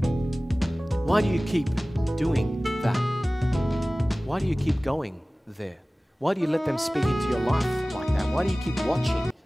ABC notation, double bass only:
X:1
M:4/4
L:1/16
Q:"Swing 16ths" 1/4=103
K:Bmix
V:1 name="Double bass" clef=bass
E,,, z E,, E,, E,, z E,, E,, A,,,2 B,,, B,,, A,,, A,,, z A,,, | B,,, z B,, B,, B,, z B,, B,, F,,,2 A,,, A,,, z2 F,,, F,,, | z16 | B,,, z B,, B,, B,,,2 z C,, z2 B,,, B,,, z B,, z A,,, |]